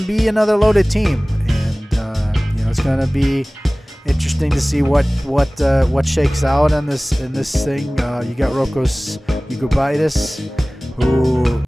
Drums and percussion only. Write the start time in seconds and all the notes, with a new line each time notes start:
0.18 kick, closed hi-hat
0.41 closed hi-hat
0.62 kick, open hi-hat
0.85 closed hi-hat
1.05 kick, cross-stick, closed hi-hat
1.28 closed hi-hat
1.49 kick, open hi-hat
1.72 closed hi-hat
1.92 kick, closed hi-hat
2.15 closed hi-hat
2.36 kick, cross-stick, closed hi-hat
2.58 closed hi-hat
2.78 kick, cross-stick, closed hi-hat
3.01 closed hi-hat
3.22 kick, closed hi-hat
3.44 closed hi-hat
3.65 kick, closed hi-hat
3.88 closed hi-hat
4.08 kick, closed hi-hat
4.31 closed hi-hat
4.51 kick, cross-stick, closed hi-hat
4.74 closed hi-hat
4.95 kick, open hi-hat
5.17 closed hi-hat
5.38 kick, closed hi-hat
5.60 closed hi-hat
5.82 kick, closed hi-hat
6.03 closed hi-hat
6.25 kick, cross-stick, closed hi-hat
6.48 closed hi-hat
6.69 kick, closed hi-hat
6.91 closed hi-hat
7.12 kick, closed hi-hat
7.34 closed hi-hat
7.55 kick, closed hi-hat
7.78 closed hi-hat
7.98 kick, cross-stick, closed hi-hat
8.21 closed hi-hat
8.42 kick, open hi-hat
8.64 closed hi-hat
8.85 kick, closed hi-hat
9.07 closed hi-hat
9.29 kick, cross-stick, closed hi-hat
9.50 closed hi-hat
9.71 kick, cross-stick, closed hi-hat
9.94 closed hi-hat
10.15 kick, open hi-hat
10.38 closed hi-hat
10.58 kick, closed hi-hat, low conga
10.81 closed hi-hat
11.02 kick, closed hi-hat
11.24 closed hi-hat
11.45 kick, cross-stick, closed hi-hat, high conga